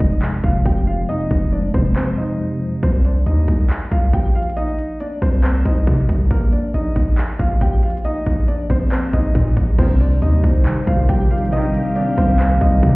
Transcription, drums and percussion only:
0.00 kick loud
0.22 clap loud
0.44 kick loud
0.66 kick loud
1.31 kick medium
1.74 kick loud
1.96 clap loud
2.83 kick loud
2.83 closed hi-hat medium
3.05 closed hi-hat medium
3.26 closed hi-hat medium
3.48 kick loud
3.48 closed hi-hat medium
3.70 clap loud
3.70 closed hi-hat medium
3.92 kick loud
3.92 closed hi-hat medium
4.13 kick loud
4.13 closed hi-hat medium
4.35 closed hi-hat medium
4.42 closed hi-hat medium
4.50 closed hi-hat medium
4.57 closed hi-hat medium
4.79 closed hi-hat medium
5.00 closed hi-hat medium
5.22 kick loud
5.22 open hi-hat medium
5.44 clap loud
5.44 closed hi-hat medium
5.65 kick loud
5.65 closed hi-hat medium
5.87 kick loud
5.87 closed hi-hat medium
6.09 kick loud
6.09 closed hi-hat medium
6.31 kick loud
6.31 closed hi-hat medium
6.52 closed hi-hat medium
6.74 closed hi-hat medium
6.96 kick loud
6.96 closed hi-hat medium
7.18 clap loud
7.18 closed hi-hat medium
7.39 kick loud
7.39 closed hi-hat medium
7.61 kick loud
7.61 closed hi-hat medium
7.83 closed hi-hat medium
7.90 closed hi-hat medium
7.97 closed hi-hat medium
8.05 closed hi-hat medium
8.26 kick medium
8.26 closed hi-hat medium
8.48 closed hi-hat medium
8.70 kick loud
8.70 open hi-hat medium
8.92 clap loud
8.92 closed hi-hat medium
9.13 kick loud
9.13 closed hi-hat medium
9.35 kick loud
9.35 closed hi-hat medium
9.57 kick loud
9.57 closed hi-hat medium
9.79 kick loud
9.79 closed hi-hat medium
9.79 crash loud
10.00 closed hi-hat medium
10.22 closed hi-hat medium
10.44 kick loud
10.44 closed hi-hat medium
10.66 clap loud
10.66 closed hi-hat medium
10.87 kick loud
10.87 closed hi-hat medium
11.09 kick loud
11.09 closed hi-hat medium
11.31 closed hi-hat medium
11.38 closed hi-hat medium
11.45 closed hi-hat medium
11.52 closed hi-hat medium
11.74 closed hi-hat medium
11.96 closed hi-hat medium
12.18 kick loud
12.18 open hi-hat medium
12.39 clap loud
12.39 closed hi-hat medium
12.61 kick loud
12.61 closed hi-hat medium
12.83 kick loud
12.83 closed hi-hat medium

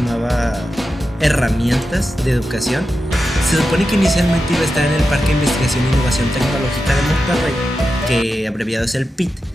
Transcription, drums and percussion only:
0.07 closed hi-hat medium
0.30 kick loud
0.30 closed hi-hat medium
0.54 closed hi-hat medium
0.77 snare medium
0.77 closed hi-hat medium
1.00 kick medium
1.00 closed hi-hat medium
1.23 kick loud
1.23 closed hi-hat medium
1.48 kick medium
1.48 closed hi-hat medium
1.71 snare loud
1.71 closed hi-hat medium
1.94 kick medium
1.94 closed hi-hat medium
2.18 kick medium
2.18 closed hi-hat medium
2.42 closed hi-hat medium
2.65 snare medium
2.65 closed hi-hat medium
2.88 kick medium
2.88 closed hi-hat medium
3.12 kick loud
3.12 crash loud
3.36 kick medium
3.59 snare loud
3.59 open hi-hat medium
4.06 kick loud
4.06 open hi-hat medium
4.52 snare loud
4.52 open hi-hat medium
4.99 kick loud
4.99 open hi-hat medium
5.23 kick medium
5.46 snare loud
5.46 open hi-hat medium
5.92 kick loud
5.92 open hi-hat medium
6.40 snare loud
6.40 open hi-hat medium
6.87 kick loud
6.87 crash loud
7.10 kick medium
7.33 snare loud
7.33 open hi-hat medium
7.80 kick loud
7.80 open hi-hat medium

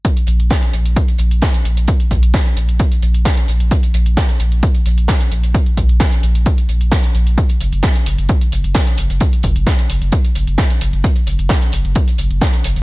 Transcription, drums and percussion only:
0.05 kick loud
0.05 closed hi-hat medium
0.17 closed hi-hat soft
0.17 closed hi-hat medium
0.27 closed hi-hat medium
0.40 closed hi-hat medium
0.50 kick loud
0.50 snare loud
0.50 closed hi-hat medium
0.63 closed hi-hat medium
0.73 closed hi-hat medium
0.86 closed hi-hat medium
0.96 kick loud
0.96 closed hi-hat medium
1.08 closed hi-hat soft
1.08 closed hi-hat medium
1.18 closed hi-hat medium
1.31 closed hi-hat medium
1.42 kick loud
1.42 snare loud
1.42 closed hi-hat medium
1.54 closed hi-hat medium
1.54 closed hi-hat soft
1.65 closed hi-hat medium
1.77 closed hi-hat soft
1.77 closed hi-hat medium
1.88 kick loud
1.88 closed hi-hat medium
2.00 closed hi-hat medium
2.11 kick medium
2.11 closed hi-hat medium
2.23 closed hi-hat medium
2.34 kick loud
2.34 snare loud
2.34 closed hi-hat medium
2.46 closed hi-hat medium
2.57 closed hi-hat medium
2.69 closed hi-hat medium
2.79 kick loud
2.79 closed hi-hat medium
2.92 closed hi-hat medium
2.92 closed hi-hat soft
3.03 closed hi-hat medium
3.14 closed hi-hat medium
3.25 kick loud
3.25 snare loud
3.25 closed hi-hat medium
3.25 closed hi-hat loud
3.37 closed hi-hat medium
3.48 closed hi-hat medium
3.60 closed hi-hat medium
3.71 kick loud
3.71 closed hi-hat medium
3.83 closed hi-hat medium
3.83 closed hi-hat soft
3.94 closed hi-hat medium
4.06 closed hi-hat medium
4.17 kick loud
4.17 snare loud
4.17 closed hi-hat medium
4.29 closed hi-hat medium
4.40 closed hi-hat medium
4.52 closed hi-hat medium
4.63 kick loud
4.63 closed hi-hat medium
4.74 closed hi-hat soft
4.74 closed hi-hat medium
4.86 closed hi-hat medium
4.98 closed hi-hat medium
5.08 kick loud
5.08 snare loud
5.08 closed hi-hat medium
5.21 closed hi-hat soft
5.21 closed hi-hat medium
5.32 closed hi-hat medium
5.44 closed hi-hat medium
5.44 closed hi-hat soft
5.54 kick loud
5.54 closed hi-hat medium
5.66 closed hi-hat medium
5.77 kick medium
5.77 closed hi-hat medium
5.89 closed hi-hat soft
6.00 kick loud
6.00 snare loud
6.00 closed hi-hat medium
6.12 closed hi-hat soft
6.23 closed hi-hat medium
6.35 closed hi-hat soft
6.46 kick loud
6.46 closed hi-hat medium
6.58 closed hi-hat soft
6.69 closed hi-hat medium
6.81 closed hi-hat soft
6.92 kick loud
6.92 snare loud
6.92 closed hi-hat medium
7.04 closed hi-hat soft
7.15 closed hi-hat medium
7.27 closed hi-hat soft
7.38 kick loud
7.38 closed hi-hat medium
7.49 closed hi-hat soft
7.61 closed hi-hat medium
7.61 open hi-hat loud
7.73 closed hi-hat soft
7.83 kick loud
7.83 snare loud
7.83 closed hi-hat medium
7.96 closed hi-hat medium
8.06 closed hi-hat medium
8.06 open hi-hat loud
8.18 closed hi-hat medium
8.29 kick loud
8.29 closed hi-hat medium
8.41 closed hi-hat soft
8.52 closed hi-hat medium
8.52 open hi-hat loud
8.64 closed hi-hat soft
8.75 kick loud
8.75 snare loud
8.75 closed hi-hat medium
8.87 closed hi-hat soft
8.97 closed hi-hat medium
8.97 open hi-hat loud
9.10 closed hi-hat soft
9.20 kick loud
9.20 closed hi-hat medium
9.33 closed hi-hat soft
9.43 kick medium
9.43 closed hi-hat medium
9.43 open hi-hat loud
9.56 closed hi-hat medium
9.67 kick loud
9.67 snare loud
9.67 closed hi-hat medium
9.79 closed hi-hat medium
9.90 closed hi-hat medium
9.90 open hi-hat loud
10.02 closed hi-hat soft
10.12 kick loud
10.12 closed hi-hat medium
10.25 closed hi-hat soft
10.35 closed hi-hat medium
10.35 open hi-hat medium
10.47 closed hi-hat soft
10.58 kick loud
10.58 snare loud
10.58 closed hi-hat medium
10.70 closed hi-hat soft
10.81 closed hi-hat medium
10.81 open hi-hat loud
10.93 closed hi-hat soft
11.04 kick loud
11.04 closed hi-hat medium
11.04 closed hi-hat loud
11.16 closed hi-hat soft
11.27 closed hi-hat medium
11.27 open hi-hat loud
11.39 closed hi-hat medium
11.49 kick loud
11.49 snare loud
11.49 closed hi-hat medium
11.62 closed hi-hat medium
11.72 closed hi-hat medium
11.72 open hi-hat loud
11.85 closed hi-hat medium
11.95 kick loud
11.95 closed hi-hat medium
12.08 closed hi-hat medium
12.08 closed hi-hat soft
12.18 closed hi-hat medium
12.18 open hi-hat medium
12.31 closed hi-hat medium
12.41 kick loud
12.41 snare loud
12.41 closed hi-hat medium
12.53 closed hi-hat soft
12.64 closed hi-hat medium
12.64 open hi-hat loud
12.76 closed hi-hat soft

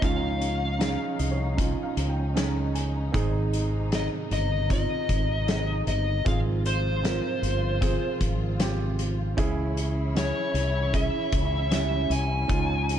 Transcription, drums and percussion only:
0.02 kick loud
0.02 closed hi-hat medium
0.41 closed hi-hat medium
0.81 snare loud
0.81 closed hi-hat medium
1.19 closed hi-hat medium
1.58 kick medium
1.58 closed hi-hat medium
1.97 closed hi-hat medium
2.37 snare loud
2.37 closed hi-hat medium
2.75 closed hi-hat medium
3.14 kick loud
3.14 closed hi-hat medium
3.53 closed hi-hat medium
3.92 snare loud
3.92 closed hi-hat medium
4.31 closed hi-hat medium
4.70 kick medium
4.70 closed hi-hat medium
5.09 kick medium
5.09 closed hi-hat medium
5.48 snare loud
5.48 closed hi-hat medium
5.87 closed hi-hat medium
6.26 kick loud
6.26 closed hi-hat medium
6.66 closed hi-hat medium
7.05 snare loud
7.05 closed hi-hat medium
7.43 closed hi-hat medium
7.82 kick medium
7.82 closed hi-hat medium
8.21 kick medium
8.21 closed hi-hat medium
8.60 snare loud
8.60 closed hi-hat medium
8.99 closed hi-hat medium
9.38 kick loud
9.38 closed hi-hat medium
9.77 closed hi-hat medium
10.16 snare loud
10.16 closed hi-hat medium
10.55 closed hi-hat medium
10.94 kick medium
10.94 closed hi-hat medium
11.32 kick medium
11.32 closed hi-hat medium
11.71 snare loud
11.71 closed hi-hat medium
12.11 closed hi-hat medium
12.49 kick medium
12.49 closed hi-hat medium
12.89 closed hi-hat medium

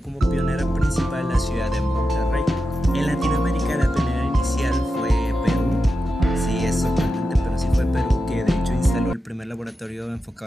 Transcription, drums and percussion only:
0.22 kick medium
0.22 closed hi-hat medium
0.59 closed hi-hat medium
0.83 kick medium
0.96 snare medium
0.96 closed hi-hat medium
1.35 kick medium
1.35 closed hi-hat medium
1.74 closed hi-hat medium
2.10 closed hi-hat medium
2.47 snare medium
2.47 closed hi-hat medium
2.84 kick medium
2.84 closed hi-hat medium
3.22 closed hi-hat medium
3.59 closed hi-hat medium
3.83 kick medium
3.97 snare loud
3.97 closed hi-hat medium
4.35 kick medium
4.35 closed hi-hat medium
4.58 closed hi-hat soft
4.73 closed hi-hat medium
4.96 snare soft
5.10 kick medium
5.10 closed hi-hat medium
5.47 snare medium
5.47 closed hi-hat medium
5.84 kick medium
5.84 closed hi-hat medium
6.22 kick medium
6.22 crash medium
6.59 closed hi-hat medium
6.96 snare loud
6.96 closed hi-hat medium
7.35 kick medium
7.35 closed hi-hat medium
7.73 kick medium
7.73 closed hi-hat medium
7.96 snare soft
8.10 kick medium
8.10 closed hi-hat medium
8.48 snare medium
8.48 closed hi-hat medium
8.85 kick loud
8.85 closed hi-hat medium

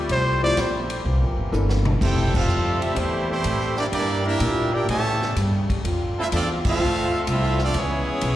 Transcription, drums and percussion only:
0.09 kick soft
0.09 ride medium
0.57 kick soft
0.57 snare medium
0.57 hi-hat pedal medium
0.57 ride medium
0.90 ride medium
1.05 kick soft
1.53 hi-hat pedal medium
1.69 snare medium
1.85 mid tom loud
2.01 kick medium
2.01 crash loud
2.34 kick loud
2.34 crash loud
2.49 hi-hat pedal medium
2.82 ride medium
2.96 kick soft
2.96 ride medium
3.44 kick soft
3.44 hi-hat pedal medium
3.44 ride medium
3.61 snare soft
3.77 snare medium
3.93 kick soft
3.93 ride medium
4.40 kick soft
4.40 hi-hat pedal medium
4.40 ride medium
4.89 kick soft
4.89 ride medium
5.22 snare medium
5.36 kick soft
5.36 hi-hat pedal medium
5.36 ride medium
5.70 kick medium
5.70 ride medium
5.85 kick soft
5.85 ride medium
6.32 kick soft
6.32 hi-hat pedal medium
6.32 ride medium
6.65 kick loud
6.65 crash medium
7.27 kick soft
7.27 hi-hat pedal medium
7.27 ride medium
7.43 snare soft
7.59 snare medium
7.74 kick soft
7.74 ride medium
8.21 kick soft
8.21 hi-hat pedal medium
8.21 ride medium

